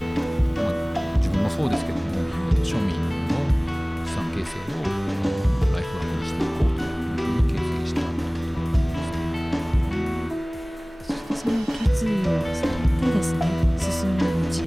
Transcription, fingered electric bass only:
0.00 1.31 E2 medium
1.34 2.29 E2 medium
2.33 2.86 E2 medium
2.90 4.42 E2 medium
4.85 5.41 G2 medium
5.45 5.60 B1 loud
6.02 7.54 E2 medium
7.58 8.52 E2 medium
8.57 9.10 E2 medium
9.13 10.27 E2 medium
12.25 13.77 E2 medium
13.81 14.64 E2 loud

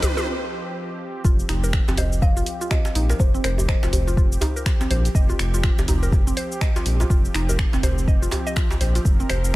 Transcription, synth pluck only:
0.17 0.26 F4 medium
1.25 1.38 F4 medium
1.49 1.57 D#4 medium
1.64 1.72 A#4 medium
1.88 1.97 C4 medium
1.98 2.11 C5 loud
2.22 2.35 D#5 medium
2.37 2.46 F4 medium
2.61 2.70 F4 medium
2.71 2.84 F4 medium
2.95 3.03 D#4 medium
3.10 3.19 A#4 medium
3.34 3.44 C4 medium
3.44 3.57 C5 loud
3.69 3.82 D#5 medium
3.83 3.92 F4 medium
4.08 4.16 F4 medium
4.17 4.30 F4 medium
4.42 4.50 D#4 medium
4.56 4.65 A#4 medium
4.81 4.90 C4 medium
4.91 5.04 C5 loud
5.15 5.28 D#5 medium
5.29 5.39 F4 medium
5.54 5.63 F4 medium
5.64 5.77 F4 medium
5.88 5.96 D#4 medium
6.03 6.12 A#4 medium
6.27 6.36 C4 medium
6.37 6.50 C5 loud
6.61 6.74 D#5 medium
6.76 6.85 F4 medium
7.00 7.09 F4 medium
7.10 7.23 F4 medium
7.35 7.42 D#4 medium
7.49 7.58 A#4 medium
7.73 7.83 C4 medium
7.83 7.96 C5 loud
8.08 8.21 D#5 medium
8.22 8.32 F4 medium
8.47 8.55 D#5 loud
8.56 8.69 F4 medium
8.81 8.95 C5 medium
8.96 9.04 F4 medium
9.20 9.29 C4 medium
9.30 9.43 C5 loud

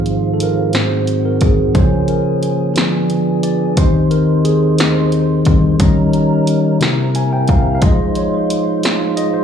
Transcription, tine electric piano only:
0.00 0.70 G#2 soft
0.00 0.70 F3 soft
0.00 0.70 C4 medium
0.34 0.41 A4 medium
0.43 0.76 A#4 medium
0.73 1.71 G#2 soft
0.73 1.71 F#3 soft
0.73 1.71 C4 soft
0.73 1.27 C5 medium
1.25 1.42 A#4 medium
1.43 1.73 G#4 medium
1.75 2.72 C#3 soft
1.75 2.73 F3 soft
1.75 2.73 A#3 medium
1.75 2.10 C5 medium
2.09 2.24 A#4 medium
2.76 3.73 D3 soft
2.76 3.73 F3 soft
2.76 3.74 B3 soft
3.43 3.78 D5 medium
3.77 4.74 D#3 soft
3.77 4.75 C4 medium
3.77 4.75 G4 soft
3.77 4.12 C5 medium
4.11 4.26 A#4 medium
4.45 5.42 G#4 medium
5.46 5.76 D#3 soft
5.46 5.76 G3 soft
5.46 5.77 C4 soft
5.79 6.77 D#3 soft
5.79 6.77 G3 soft
5.79 6.77 C#4 medium
6.80 7.78 C3 soft
6.80 7.78 A#3 soft
6.80 7.78 E4 medium
7.16 7.33 G#5 medium
7.33 7.48 G5 medium
7.49 7.74 F5 medium
7.75 7.82 F5 medium
7.81 8.79 F3 soft
7.81 8.79 G#3 soft
7.81 8.79 D#4 medium
7.81 8.14 D#5 medium
8.17 8.34 C#5 medium
8.34 8.65 C5 medium
9.17 9.34 D#5 medium
9.34 9.44 C5 medium

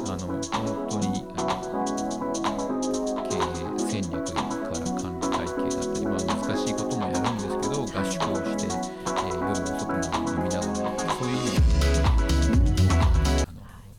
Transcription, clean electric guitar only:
0.29 0.42 C#4 loud
0.29 0.42 E4 medium
0.29 0.42 B4 loud
0.53 muted clean electric guitar stroke soft
0.66 0.83 C#4 medium
0.66 0.84 E4 medium
0.66 0.84 B4 medium
1.01 muted clean electric guitar stroke soft
1.38 1.49 E4 medium
1.38 1.49 F#4 loud
1.38 1.49 B4 loud
1.62 1.72 E4 medium
1.62 1.73 F#4 medium
1.62 1.72 B4 medium
1.73 2.12 C#4 medium
1.73 2.12 E4 medium
1.73 2.13 B4 medium
2.21 2.34 C#4 loud
2.21 2.34 E4 medium
2.21 2.34 B4 loud
2.45 muted clean electric guitar stroke soft
2.57 2.69 C#4 medium
2.57 2.69 E4 medium
2.57 2.69 B4 medium
2.69 3.17 C4 medium
2.69 3.17 F#4 medium
2.69 3.17 G#4 medium
2.69 2.91 C5 medium
2.93 3.16 D#5 medium
3.17 3.40 E5 medium
3.30 3.41 C4 loud
3.30 3.41 F#4 medium
3.30 3.41 G#4 loud
3.41 3.64 F#5 medium
3.54 3.84 C4 medium
3.54 3.84 F#4 medium
3.54 3.84 G#4 medium
3.65 3.88 G#5 medium
4.13 4.26 C#4 loud
4.13 4.26 E4 medium
4.13 4.26 B4 loud
4.37 muted clean electric guitar stroke soft
4.50 4.67 C#4 medium
4.50 4.68 E4 medium
4.50 4.68 B4 medium
4.85 muted clean electric guitar stroke soft
5.22 5.33 E4 loud
5.22 5.33 F#4 loud
5.22 5.33 B4 medium
5.46 5.56 E4 medium
5.46 5.57 F#4 medium
5.46 5.56 B4 medium
5.57 5.96 C#4 medium
5.57 5.96 E4 medium
5.57 5.97 B4 medium
6.05 6.18 C#4 loud
6.05 6.18 E4 medium
6.05 6.18 B4 loud
6.29 muted clean electric guitar stroke soft
6.42 6.52 C#4 medium
6.42 6.53 E4 medium
6.42 6.53 B4 medium
6.53 7.01 C4 medium
6.53 7.01 F#4 medium
6.53 7.01 G#4 medium
7.14 7.25 C4 loud
7.14 7.25 F#4 medium
7.14 7.25 A#4 medium
7.38 7.68 C4 medium
7.38 7.68 F#4 medium
7.38 7.68 G#4 medium
7.97 8.10 C#4 loud
7.97 8.10 E4 medium
7.97 8.10 B4 loud
8.21 muted clean electric guitar stroke soft
8.34 8.52 C#4 medium
8.34 8.52 E4 medium
8.34 8.52 B4 medium
8.69 muted clean electric guitar stroke soft
9.06 9.17 E4 medium
9.06 9.17 F#4 medium
9.06 9.17 B4 loud
9.30 9.40 E4 medium
9.30 9.41 F#4 medium
9.30 9.40 B4 medium
9.41 9.80 C#4 medium
9.41 9.80 E4 medium
9.41 9.81 B4 loud
9.89 10.02 C#4 loud
9.89 10.02 E4 medium
9.89 10.02 B4 loud
10.13 muted clean electric guitar stroke soft
10.26 10.36 C#4 medium
10.26 10.37 E4 medium
10.26 10.37 B4 medium
10.37 10.85 C4 medium
10.37 10.85 F#4 medium
10.37 10.85 G#4 medium
10.98 11.09 C4 loud
10.98 11.09 F#4 medium
10.98 11.09 G#4 loud
11.22 11.51 C4 medium
11.22 11.52 F#4 medium
11.22 11.52 G#4 medium
11.81 12.00 C#4 loud
11.81 12.00 E4 medium
11.81 12.00 G#4 loud
11.81 12.00 B4 loud
12.17 12.53 C#4 medium
12.17 12.53 E4 medium
12.17 12.53 G#4 medium
12.17 12.53 B4 medium
12.90 13.01 C#4 loud
12.90 13.01 E4 medium
12.90 13.01 F#4 loud
12.90 13.01 B4 loud
13.13 13.24 C#4 medium
13.13 13.24 E4 medium
13.13 13.25 F#4 medium
13.13 13.24 B4 medium
13.25 13.44 C#4 medium
13.25 13.44 E4 medium
13.25 13.44 G#4 medium
13.25 13.44 B4 medium

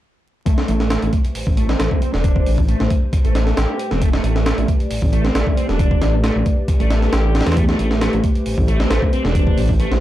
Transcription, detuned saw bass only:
0.69 0.97 A1 loud
1.03 1.10 A1 medium
1.35 1.45 A1 soft
1.47 1.75 A1 medium
1.80 1.88 A1 medium
2.14 2.42 E1 loud
2.46 2.75 A1 loud
2.80 2.88 A1 medium
3.25 3.53 A1 medium
3.57 3.66 A1 loud
3.91 4.20 E1 loud
4.24 4.53 A1 loud
4.58 4.66 A1 medium
4.91 5.00 A1 soft
5.02 5.31 A1 medium
5.35 5.44 A1 medium
5.69 5.97 E1 medium
6.02 6.31 A1 loud
6.36 6.43 A1 medium
6.80 7.08 A1 medium
7.13 7.42 A1 loud
7.47 7.75 E2 medium
7.80 8.08 A1 loud
8.13 8.21 A1 medium
8.46 8.56 A1 soft
8.58 8.86 A1 medium
8.90 8.99 A1 medium
9.25 9.53 E1 medium
9.57 9.86 A1 loud
9.91 9.99 A1 medium

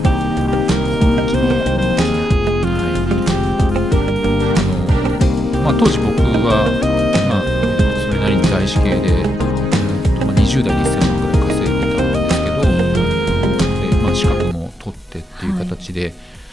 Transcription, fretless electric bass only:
0.05 0.28 C2 loud
0.37 0.60 C2 medium
0.69 0.92 C2 loud
1.02 1.25 C2 loud
1.33 1.57 C2 loud
1.66 1.89 C2 loud
1.98 2.22 D#2 medium
2.31 2.77 F1 loud
2.95 3.18 F1 medium
3.27 3.50 F1 loud
3.60 3.83 F1 medium
3.92 4.15 G1 loud
4.24 4.47 G1 medium
4.56 4.79 G1 medium
4.89 5.12 B1 medium
5.21 5.44 C2 loud
5.53 5.76 C2 loud
5.85 6.09 C2 loud
6.18 6.41 C2 medium
6.50 6.73 C2 loud
6.83 7.06 C2 loud
7.15 7.38 G2 medium
7.47 7.70 B1 medium
7.79 8.02 C2 loud
8.11 8.34 C2 loud
8.44 8.67 C2 loud
8.76 8.99 C2 loud
9.08 9.31 C2 loud
9.40 9.63 C2 loud
9.73 9.96 G2 medium
10.05 10.28 B1 medium
10.37 10.60 C2 loud
10.69 10.93 C2 loud
11.02 11.25 C2 loud
11.34 11.57 C2 loud
11.66 11.89 C2 loud
11.98 12.21 C2 loud
12.30 12.54 D#2 medium
12.63 13.09 F1 loud
13.27 13.51 F1 loud
13.59 13.83 F1 loud
13.92 14.15 F1 loud
14.24 14.47 F1 loud

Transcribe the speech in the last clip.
す。本気で向き合う、はい。あのまあ、当時僕は、まあえー、とそれなりに外資系で、えー とまあ、20代で1000万ぐらい稼いでたんですけど、えー、あのでまあ、資格も取ってっていう形で、はい